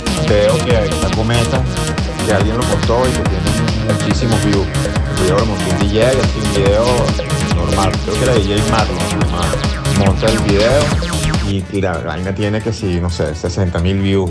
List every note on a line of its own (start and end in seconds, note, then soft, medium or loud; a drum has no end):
0.00 5.52 A#3 medium
0.00 10.90 D#4 medium
0.00 5.12 A#4 medium
0.00 1.65 D#5 medium
0.00 10.90 D#5 medium
0.00 4.69 D#6 medium
0.06 0.13 C#2 loud
0.06 0.16 F#3 loud
0.06 snare medium
0.06 open hi-hat loud
0.17 0.24 C#2 medium
0.17 0.27 D#3 loud
0.17 closed hi-hat medium
0.28 kick loud
0.28 snare loud
0.28 closed hi-hat medium
0.38 0.48 F#3 loud
0.38 high bongo medium
0.49 0.56 F2 medium
0.49 0.59 D#3 loud
0.49 open hi-hat loud
0.60 0.66 F2 medium
0.60 0.64 A#3 loud
0.60 closed hi-hat medium
0.70 0.80 F#3 loud
0.70 kick loud
0.70 closed hi-hat medium
0.81 0.91 D#3 loud
0.91 0.98 D#2 medium
0.91 0.96 A#3 loud
0.91 open hi-hat loud
0.91 high bongo soft
1.02 1.09 D#1 medium
1.02 1.12 F#3 loud
1.02 closed hi-hat medium
1.13 1.23 D#3 loud
1.13 kick loud
1.13 snare loud
1.13 closed hi-hat medium
1.23 1.28 A#3 loud
1.34 1.41 D#2 loud
1.34 1.44 F#3 loud
1.34 open hi-hat loud
1.45 1.51 D#2 medium
1.45 1.55 D#3 loud
1.45 closed hi-hat medium
1.52 1.60 A#3 loud
1.52 11.52 C#5 medium
1.52 kick loud
1.52 closed hi-hat medium
1.52 high bongo medium
1.66 1.76 F#3 loud
1.77 1.83 A#1 loud
1.77 1.87 D#3 loud
1.77 open hi-hat loud
1.87 1.94 D#2 medium
1.87 1.92 A#3 loud
1.87 closed hi-hat medium
1.98 2.08 F#3 loud
1.98 kick loud
1.98 snare loud
1.98 closed hi-hat medium
2.09 2.19 D#3 loud
2.09 high bongo soft
2.19 2.26 F#2 medium
2.19 2.23 A#3 loud
2.19 open hi-hat loud
2.30 2.36 F#2 medium
2.30 2.40 F#3 loud
2.30 closed hi-hat medium
2.40 2.51 D#3 loud
2.40 kick loud
2.40 closed hi-hat medium
2.51 2.55 A#3 loud
2.62 2.68 D#2 medium
2.62 2.72 F#3 loud
2.62 open hi-hat loud
2.72 2.79 A#1 medium
2.72 2.82 D#3 loud
2.72 closed hi-hat medium
2.72 high bongo medium
2.83 kick loud
2.83 snare loud
2.83 closed hi-hat medium
2.94 3.04 F#3 loud
3.04 3.11 D#2 loud
3.04 3.14 D#3 loud
3.04 open hi-hat loud
3.15 3.22 D#2 medium
3.15 3.19 A#3 loud
3.15 closed hi-hat medium
3.26 3.36 F#3 loud
3.26 kick loud
3.26 closed hi-hat medium
3.26 high bongo soft
3.36 3.46 D#3 loud
3.47 3.53 D#1 loud
3.47 3.54 C#3 loud
3.47 snare medium
3.47 open hi-hat loud
3.57 3.64 D#2 medium
3.57 3.70 D#3 medium
3.57 closed hi-hat medium
3.68 3.72 D#4 loud
3.68 kick loud
3.68 snare loud
3.68 closed hi-hat medium
3.79 3.83 C#3 loud
3.89 3.96 G#2 medium
3.89 3.97 D#3 loud
3.89 open hi-hat loud
3.89 high bongo medium
4.00 4.07 G#2 medium
4.00 4.07 D#3 loud
4.00 closed hi-hat medium
4.11 4.21 C#3 loud
4.11 10.91 G#3 medium
4.11 kick loud
4.11 closed hi-hat medium
4.15 11.52 G#4 medium
4.21 4.33 G#3 loud
4.21 high bongo soft
4.32 4.39 C#2 medium
4.32 4.42 C3 medium
4.32 10.91 C#6 medium
4.32 open hi-hat loud
4.42 4.49 G#1 medium
4.42 4.53 C#3 loud
4.42 closed hi-hat medium
4.53 4.65 G#3 loud
4.53 kick loud
4.53 snare loud
4.53 closed hi-hat medium
4.64 4.74 C3 medium
4.74 4.81 C#2 loud
4.74 4.85 C#3 loud
4.74 open hi-hat medium
4.85 4.92 C#2 medium
4.85 4.97 G#3 loud
4.85 closed hi-hat medium
4.85 high bongo medium
4.96 5.06 C3 medium
4.96 kick loud
4.96 closed hi-hat medium
5.06 5.16 C#3 loud
5.17 5.24 G#1 loud
5.17 5.29 G#3 loud
5.17 open hi-hat loud
5.28 5.34 C#2 medium
5.28 5.38 C3 medium
5.28 closed hi-hat medium
5.38 5.48 C#3 loud
5.38 kick loud
5.38 snare loud
5.38 closed hi-hat medium
5.38 high bongo soft
5.49 5.61 G#3 loud
5.60 5.66 F2 medium
5.60 5.70 C3 medium
5.60 open hi-hat loud
5.70 5.77 F2 medium
5.70 5.80 C#3 loud
5.70 closed hi-hat medium
5.81 5.93 G#3 loud
5.81 kick loud
5.81 closed hi-hat medium
5.91 6.02 C3 medium
6.02 6.09 C#2 medium
6.02 6.12 C#3 loud
6.02 open hi-hat loud
6.02 high bongo medium
6.13 6.19 G#1 medium
6.13 6.25 G#3 loud
6.13 closed hi-hat medium
6.23 6.33 C3 medium
6.23 kick loud
6.23 snare loud
6.23 closed hi-hat medium
6.34 6.44 C#3 loud
6.45 6.51 C#2 loud
6.45 6.57 G#3 loud
6.45 open hi-hat medium
6.55 6.62 C#2 medium
6.55 6.65 C3 medium
6.55 closed hi-hat medium
6.55 high bongo soft
6.66 6.76 C#3 loud
6.66 kick loud
6.66 closed hi-hat medium
6.77 6.89 G#3 loud
6.87 6.94 G#1 loud
6.87 6.97 C3 medium
6.87 snare medium
6.87 open hi-hat loud
6.98 7.05 G#1 medium
6.98 7.08 C#3 loud
6.98 closed hi-hat medium
7.08 7.21 G#3 loud
7.08 kick loud
7.08 snare loud
7.08 closed hi-hat medium
7.19 7.29 C3 medium
7.19 high bongo medium
7.30 7.36 D#2 medium
7.30 7.40 C#3 loud
7.30 open hi-hat medium
7.40 7.47 D#2 medium
7.40 7.53 G#3 loud
7.40 closed hi-hat medium
7.51 7.61 C3 medium
7.51 kick loud
7.51 closed hi-hat medium
7.62 7.72 C#3 loud
7.72 7.79 C#2 medium
7.72 7.84 G#3 loud
7.72 open hi-hat loud
7.72 high bongo soft
7.83 7.90 G#1 medium
7.83 7.93 C3 medium
7.83 closed hi-hat medium
7.94 8.04 C#3 loud
7.94 kick loud
7.94 snare loud
7.94 closed hi-hat medium
8.04 8.16 G#3 loud
8.15 8.22 C#2 loud
8.15 8.25 C3 medium
8.15 open hi-hat medium
8.25 8.32 C#2 medium
8.25 8.36 C#3 loud
8.25 closed hi-hat medium
8.36 8.48 G#3 loud
8.36 kick loud
8.36 closed hi-hat medium
8.36 high bongo medium
8.47 8.57 C3 medium
8.57 8.64 G#1 medium
8.57 8.68 C#3 loud
8.57 open hi-hat loud
8.68 8.75 C#2 medium
8.68 8.80 G#3 loud
8.68 closed hi-hat medium
8.79 8.89 C3 medium
8.79 kick loud
8.79 snare loud
8.79 closed hi-hat medium
8.89 8.99 C#3 loud
8.89 high bongo soft
9.00 9.07 F2 loud
9.00 9.12 G#3 loud
9.00 open hi-hat medium
9.11 9.17 F2 medium
9.11 9.21 C3 medium
9.11 closed hi-hat medium
9.21 9.31 C#3 loud
9.21 kick loud
9.21 closed hi-hat medium
9.32 9.44 G#3 loud
9.43 9.49 C#2 medium
9.43 9.53 C3 medium
9.43 open hi-hat loud
9.53 9.60 G#1 medium
9.53 9.63 C#3 loud
9.53 closed hi-hat medium
9.53 high bongo medium
9.64 9.76 G#3 loud
9.64 kick loud
9.64 snare loud
9.64 closed hi-hat medium
9.74 9.85 C3 medium
9.85 9.92 C#2 loud
9.85 9.95 C#3 loud
9.85 open hi-hat medium
9.96 10.02 C#2 medium
9.96 10.08 G#3 loud
9.96 closed hi-hat medium
10.06 10.16 C3 medium
10.06 kick loud
10.06 closed hi-hat medium
10.06 high bongo soft
10.06 reverse cymbal medium
10.17 10.27 C#3 loud
10.28 10.34 G#1 loud
10.28 10.40 G#3 loud
10.28 snare medium
10.28 open hi-hat loud
10.38 10.45 D#2 medium
10.38 10.48 C3 medium
10.38 closed hi-hat medium
10.49 10.59 C#3 loud
10.49 kick loud
10.49 snare medium
10.49 closed hi-hat medium
10.60 10.72 G#3 loud
10.60 snare medium
10.70 10.77 G#1 loud
10.70 10.80 C3 medium
10.70 mid tom loud
10.70 open hi-hat medium
10.70 high bongo medium
10.81 10.87 G#1 medium
10.81 10.91 C#3 loud
10.81 snare medium
10.81 closed hi-hat medium
10.91 11.02 D#3 loud
10.91 11.52 A#3 medium
10.91 11.52 D#4 medium
10.91 11.52 D#5 medium
10.91 kick loud
10.91 closed hi-hat medium
10.91 ride medium
11.02 11.14 F3 loud
11.02 high bongo soft
11.07 11.52 A#4 loud
11.13 11.19 D#2 medium
11.13 11.23 C#3 medium
11.13 11.52 D#5 medium
11.13 open hi-hat loud
11.23 11.30 D#1 medium
11.23 11.33 D#3 loud
11.23 closed hi-hat medium
11.34 11.46 F3 loud
11.34 kick loud
11.34 snare loud
11.34 closed hi-hat medium
11.34 ride medium
11.45 11.52 C#3 medium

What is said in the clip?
veo que está Cometa, que alguien lo montó y que tiene muchísimos views. El video lo montó un DJ, así un video normal, creo que era DJ Marlon, se llama. Monta el video y, y la vaina tiene que sí, no sé, 60 mil views.